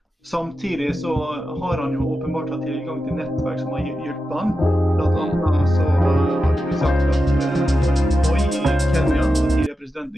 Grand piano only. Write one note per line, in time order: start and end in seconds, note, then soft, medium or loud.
4.59 5.96 F3 medium
4.59 5.97 D#4 medium
4.63 5.99 G4 medium
4.63 6.00 G#4 medium
5.98 6.80 F3 medium
5.98 6.81 D#4 medium
6.02 6.82 G4 medium
6.02 6.83 G#4 medium
6.81 8.19 C#3 medium
6.81 8.20 C#4 medium
6.86 8.21 F4 medium
6.86 8.22 C5 medium
8.64 9.03 C#3 medium
8.64 9.04 C#4 medium
8.64 9.04 F4 medium
8.64 9.05 C5 loud
9.03 9.66 C3 medium
9.03 9.66 A#3 medium
9.08 9.66 D#4 medium
9.08 9.66 C5 medium